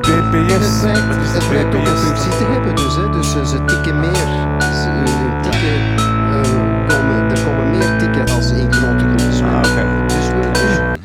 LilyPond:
<<
  \new Staff \with { instrumentName = "Glockenspiel" } { \time 6/8 \key a \dorian \tempo 4. = 44 e'''4 fis'''4 e'''4 | d'''4 fis'''4 fis'''4 | r8 e'''4 fis'''4 g'''8~ | g'''8 fis'''4 fis'''4 g'''8 | }
  \new Staff \with { instrumentName = "Clean electric guitar" } { \time 6/8 \key a \dorian a,8 a8 c'8 b'8 e'8 b'8 | d8 d8 d'8 a'8 fis'8 a'8 | a,8 a8 c'8 b'8 e'8 b'8 | b,8 b8 d'8 b'8 fis'8 b'8 | }
  \new Staff \with { instrumentName = "Ambient pad" } { \clef bass \time 6/8 \key a \dorian <c a e'>2. | <d fis fis'>2. | <c a e'>2. | <d fis fis'>2. | }
  \new Staff \with { instrumentName = "Fingered electric bass" } { \clef bass \time 6/8 \key a \dorian a,,2. | d,2. | a,,2. | b,,2. | }
  \new DrumStaff \with { instrumentName = "Drums" } \drummode { \time 6/8 hh8 hh8 hh8 hh8 hh8 hh8 | hh8 hh8 hh8 hh8 hh8 hh8 | cymc8 hh8 hh8 hh8 hh8 hh8 | hh8 hh8 hh8 hh8 hh8 hh8 | }
>>